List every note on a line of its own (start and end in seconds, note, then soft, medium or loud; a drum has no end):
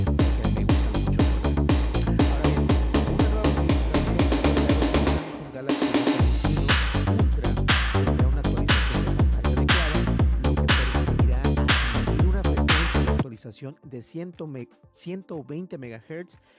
0.07 0.17 D2 medium
0.07 closed hi-hat medium
0.19 kick loud
0.19 snare medium
0.19 closed hi-hat medium
0.32 closed hi-hat soft
0.44 0.55 G1 loud
0.44 open hi-hat loud
0.57 0.67 G1 medium
0.57 closed hi-hat medium
0.69 kick loud
0.69 snare medium
0.69 closed hi-hat medium
0.82 closed hi-hat soft
0.94 1.05 G1 medium
0.94 open hi-hat loud
1.07 1.17 G1 medium
1.07 closed hi-hat medium
1.19 kick loud
1.19 snare medium
1.19 closed hi-hat medium
1.32 closed hi-hat soft
1.44 1.55 D2 medium
1.44 open hi-hat loud
1.57 1.67 D2 medium
1.57 closed hi-hat medium
1.69 kick loud
1.69 snare medium
1.69 closed hi-hat medium
1.82 closed hi-hat soft
1.94 2.05 A#1 medium
1.94 open hi-hat loud
2.07 2.17 A#1 medium
2.07 closed hi-hat medium
2.19 kick loud
2.19 snare medium
2.19 closed hi-hat medium
2.32 closed hi-hat soft
2.44 2.55 D2 medium
2.44 snare medium
2.44 open hi-hat loud
2.57 2.67 D2 medium
2.57 closed hi-hat soft
2.69 kick loud
2.69 snare medium
2.69 closed hi-hat medium
2.82 closed hi-hat soft
2.94 3.05 D2 medium
2.94 snare medium
2.94 open hi-hat loud
3.07 3.17 D1 medium
3.07 closed hi-hat medium
3.19 kick loud
3.19 snare medium
3.19 closed hi-hat medium
3.32 closed hi-hat soft
3.44 3.55 D2 medium
3.44 snare medium
3.44 open hi-hat loud
3.57 3.67 D2 medium
3.57 closed hi-hat medium
3.69 kick loud
3.69 snare medium
3.69 closed hi-hat medium
3.82 closed hi-hat soft
3.94 4.05 D1 medium
3.94 snare medium
3.94 open hi-hat loud
4.07 4.17 A1 medium
4.07 closed hi-hat medium
4.19 kick loud
4.19 snare medium
4.19 closed hi-hat medium
4.32 snare medium
4.32 closed hi-hat soft
4.44 4.55 D2 loud
4.44 snare medium
4.44 open hi-hat loud
4.57 4.67 D2 medium
4.57 snare medium
4.57 closed hi-hat medium
4.69 kick loud
4.69 snare loud
4.69 closed hi-hat medium
4.82 snare medium
4.82 closed hi-hat soft
4.94 5.05 D2 medium
4.94 snare loud
4.94 open hi-hat loud
5.07 5.17 D2 medium
5.07 snare medium
5.07 closed hi-hat medium
5.69 snare medium
5.82 snare medium
5.94 snare medium
6.07 snare medium
6.19 kick loud
6.19 closed hi-hat medium
6.19 crash loud
6.19 cabasa soft
6.32 closed hi-hat soft
6.44 6.55 G1 medium
6.44 open hi-hat loud
6.44 cabasa medium
6.57 6.67 G1 medium
6.57 closed hi-hat medium
6.57 cabasa soft
6.69 kick loud
6.69 clap loud
6.69 closed hi-hat medium
6.69 cabasa soft
6.82 closed hi-hat soft
6.82 cabasa soft
6.94 7.05 G1 medium
6.94 open hi-hat loud
6.94 cabasa medium
7.07 7.17 G2 medium
7.07 closed hi-hat medium
7.07 cabasa soft
7.19 kick loud
7.19 closed hi-hat medium
7.19 cabasa soft
7.32 closed hi-hat soft
7.32 cabasa soft
7.44 7.55 G1 medium
7.44 open hi-hat loud
7.44 cabasa medium
7.57 7.67 G1 medium
7.57 closed hi-hat medium
7.57 cabasa soft
7.69 kick loud
7.69 clap loud
7.69 closed hi-hat medium
7.69 cabasa soft
7.82 closed hi-hat soft
7.82 cabasa soft
7.94 8.05 G2 medium
7.94 open hi-hat medium
7.94 cabasa medium
8.07 8.17 D2 medium
8.07 closed hi-hat medium
8.07 cabasa soft
8.19 kick loud
8.19 closed hi-hat medium
8.19 cabasa soft
8.32 closed hi-hat soft
8.44 8.55 G1 loud
8.44 open hi-hat loud
8.44 cabasa medium
8.57 8.67 G1 medium
8.57 closed hi-hat medium
8.57 cabasa soft
8.69 kick loud
8.69 clap loud
8.69 closed hi-hat medium
8.69 cabasa soft
8.82 closed hi-hat soft
8.82 cabasa soft
8.94 9.05 G1 medium
8.94 open hi-hat medium
8.94 cabasa medium
9.07 9.17 G1 medium
9.07 closed hi-hat medium
9.07 cabasa soft
9.19 kick loud
9.19 closed hi-hat medium
9.19 cabasa soft
9.32 closed hi-hat soft
9.32 cabasa soft
9.44 9.55 D2 medium
9.44 open hi-hat loud
9.44 cabasa medium
9.57 9.67 D2 medium
9.57 closed hi-hat medium
9.57 cabasa soft
9.69 kick loud
9.69 clap loud
9.69 closed hi-hat medium
9.69 cabasa soft
9.82 closed hi-hat soft
9.82 cabasa soft
9.94 10.05 A#1 medium
9.94 open hi-hat loud
9.94 cabasa medium
10.07 10.17 A#1 medium
10.07 closed hi-hat medium
10.07 cabasa soft
10.19 kick loud
10.19 closed hi-hat medium
10.19 cabasa soft
10.32 closed hi-hat soft
10.44 10.55 D2 loud
10.44 open hi-hat loud
10.44 cabasa medium
10.57 10.67 D2 medium
10.57 closed hi-hat medium
10.57 cabasa soft
10.69 kick loud
10.69 clap loud
10.69 closed hi-hat medium
10.69 cabasa soft
10.82 closed hi-hat soft
10.82 cabasa soft
10.94 11.05 D2 medium
10.94 open hi-hat medium
10.94 cabasa medium
11.07 11.17 D1 medium
11.07 closed hi-hat medium
11.07 cabasa soft
11.19 kick loud
11.19 closed hi-hat medium
11.19 cabasa soft
11.32 closed hi-hat soft
11.32 cabasa soft
11.44 11.55 D2 medium
11.44 open hi-hat loud
11.44 cabasa medium
11.57 11.67 D2 medium
11.57 closed hi-hat medium
11.57 cabasa soft
11.69 kick loud
11.69 clap loud
11.69 closed hi-hat medium
11.69 cabasa soft
11.82 closed hi-hat soft
11.82 cabasa soft
11.94 12.05 D1 medium
11.94 open hi-hat medium
11.94 cabasa medium
12.07 12.17 A1 medium
12.07 closed hi-hat medium
12.07 cabasa soft
12.19 kick loud
12.19 closed hi-hat medium
12.19 cabasa soft
12.32 closed hi-hat soft
12.44 12.55 D2 medium
12.44 open hi-hat loud
12.44 cabasa medium
12.57 12.67 D2 medium
12.57 closed hi-hat medium
12.57 cabasa soft
12.69 kick loud
12.69 clap loud
12.69 closed hi-hat medium
12.69 cabasa soft
12.82 closed hi-hat soft
12.82 cabasa soft
12.94 13.05 D2 loud
12.94 open hi-hat medium
12.94 cabasa medium
13.07 13.17 D2 medium
13.07 closed hi-hat soft
13.07 cabasa soft
13.19 kick loud
13.19 closed hi-hat medium
13.19 cabasa soft